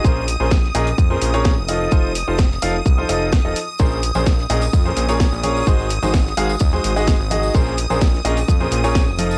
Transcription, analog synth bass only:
X:1
M:4/4
L:1/16
Q:1/4=128
K:Bbm
V:1 name="Analog synth bass" clef=bass
B,,,3 B,,,3 B,,,2 F,,2 B,,,3 F,,,3 | F,,,3 F,,,3 F,,,2 C,,2 F,,,3 E,,, z2 | B,,,3 B,,,3 B,,,2 F,,2 B,,,3 B,,,3 | A,,,3 A,,,3 A,,,2 E,,2 A,,,3 A,,,3 |
B,,,3 B,,,3 B,,,2 F,,2 B,,,3 F,,,3 |]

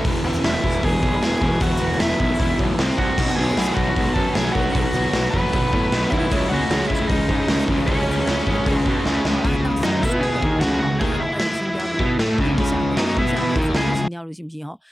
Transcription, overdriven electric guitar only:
X:1
M:4/4
L:1/8
Q:1/4=153
K:C#m
V:1 name="Overdriven electric guitar" clef=bass
[E,,B,,E,] [E,,B,,E,] [E,,B,,E,] [E,,B,,E,] [E,,B,,E,] [E,,B,,E,] [E,,B,,E,] [E,,B,,E,] | [E,,B,,E,] [E,,B,,E,] [E,,B,,E,] [E,,B,,E,] [E,,B,,E,] [E,,B,,E,] [=C,=G,=C] [C,G,C] | [B,,F,B,] [B,,F,B,] [B,,F,B,] [B,,F,B,] [B,,F,B,] [B,,F,B,] [B,,F,B,] [B,,F,B,] | [B,,F,B,] [B,,F,B,] [B,,F,B,] [B,,F,B,] [B,,F,B,] [B,,F,B,] [B,,F,B,] [B,,F,B,] |
[C,G,C] [C,G,C] [C,G,C] [C,G,C] [C,G,C] [C,G,C] [C,G,C] [C,G,C] | [C,G,C] [C,G,C] [C,G,C] [C,G,C] [C,G,C] [C,G,C] [C,G,C] [C,G,C] | C,2 F, B,2 D, C, C, | D, z4 B, A, C, |
C,2 F, B,2 D, C, C, |]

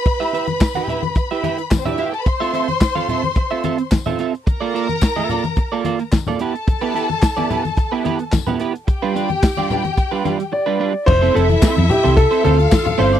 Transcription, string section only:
X:1
M:4/4
L:1/16
Q:1/4=109
K:Flyd
V:1 name="String section"
[Bb]12 z/2 [Cc]/2 [Dd]/2 [Ee]/2 [Ff]/2 [Gg]/2 [Aa]/2 [Bb]/2 | [cc']12- [cc']2 z2 | [_B_b]12 z2 [Aa]2- | [Aa]12- [Aa]2 z2 |
[Gg]12- [Gg]2 z2 | [Ee]8- [Ee]2 [Ff]6 |]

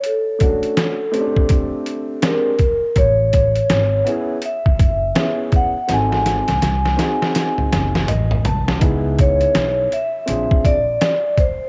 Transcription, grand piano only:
X:1
M:4/4
L:1/8
Q:"Swing 16ths" 1/4=82
K:Alyd
V:1 name="Grand piano"
z [A,C=DF] z [A,^B,CD=G]3 [^G,B,D=G] z | z3 [B,CEG] z2 [B,CEG] z | [^B,DFA] z2 [B,DFG]3 d a | [B,DEG]3 z [^B,=D^EG] z3 |]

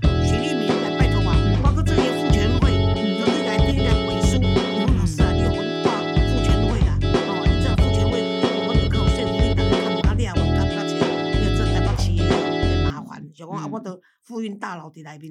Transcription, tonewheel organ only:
X:1
M:4/4
L:1/16
Q:"Swing 16ths" 1/4=93
K:Emix
V:1 name="Tonewheel organ"
[E,DFGe]8- [E,DFGe] z2 [E,DFGe]4- [E,DFGe] | [F,CGAe]2 [F,CGAe]4- [F,CGAe] [F,CGAe]4 [F,CGAe]3 z2 | [E,DFGe]8- [E,DFGe] z2 [E,DFGe]4- [E,DFGe] | [F,CGAe]2 [F,CGAe]4- [F,CGAe] [F,CGAe]4 [F,CGAe]3 z2 |
[E,DFGe]8- [E,DFGe] z2 [E,DFGe]4- [E,DFGe] |]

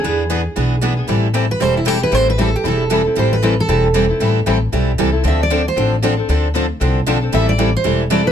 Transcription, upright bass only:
X:1
M:4/4
L:1/8
Q:"Swing" 1/4=231
K:Am
V:1 name="Upright bass" clef=bass
E,,4 B,,,4 | A,,,4 E,,,4 | A,,,4 E,,,4 | A,,,4 E,,,4 |
A,,,2 A,,,2 B,,,2 z2 | D,,4 A,,,4 | D,,4 C,,2 B,,,2 | A,,,4 E,,,4 |]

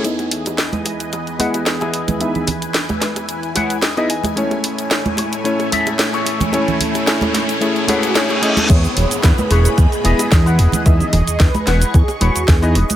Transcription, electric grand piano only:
X:1
M:4/4
L:1/16
Q:"Swing 16ths" 1/4=111
K:E
V:1 name="Electric grand piano"
[B,DEGd]8- [B,DEGd]2 [B,EGd]6 | [B,DEGe]2 z8 z3 [B,DEGd] z2 | [A,CEcg]8 [A,CEcg]8 | [A,CEcg]4 [A,CEcg]4 [A,CEGc]2 [A,CEGc]2 [A,CEGc]2 [A,CEGc]2 |
[B,EGd']8- [B,EGd']2 [B,EGd']6 | [B,DEGe]2 z8 z3 [B,DEGd] z2 |]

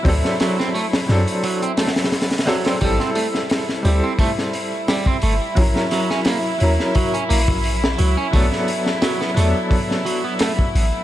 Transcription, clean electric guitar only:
X:1
M:4/4
L:1/16
Q:"Swing 16ths" 1/4=87
K:Ador
V:1 name="Clean electric guitar"
z2 F, C A, z3 F, C A, z3 F, C | G, C A, z3 G, C A, z3 G, C A, z | z2 F, ^C ^A, z3 F, C A, z3 F, C | A, z3 F, B, A, z3 F, B, A, z3 |]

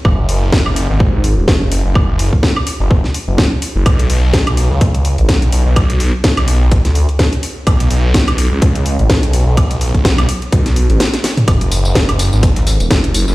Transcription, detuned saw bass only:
X:1
M:4/4
L:1/16
Q:"Swing 16ths" 1/4=126
K:F#m
V:1 name="Detuned saw bass" clef=bass
F,,,2 F,,,3 F,,,2 G,,,4 E,,, F,,,2 F,,, F,,,- | F,,,3 z4 F,,,2 z2 F,,,2 z2 F,,, | B,,,2 B,,,3 B,,,2 C,,4 A,,, B,,,2 B,,, B,,,- | B,,,3 z2 B,,,4 D,,2 z4 z |
B,,,2 B,,,3 B,,,2 C,,4 A,,, B,,,2 B,,, B,,,- | B,,,3 B,,,3 z2 B,,,3 A,,, z4 | F,,,2 F,,,3 F,,,2 G,,,4 E,,, F,,,2 F,,, F,,, |]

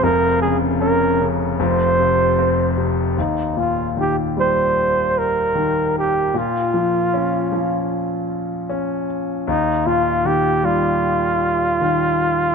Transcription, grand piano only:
X:1
M:4/4
L:1/8
Q:1/4=77
K:Ebmix
V:1 name="Grand piano" clef=bass
[F,,,F,,] D, D D, [F,,,F,,] C, C C, | E,, B,, E, G,3 E,2 | B,, F, D F,3 D2 | E,, B,, E, G,3 E,2 |]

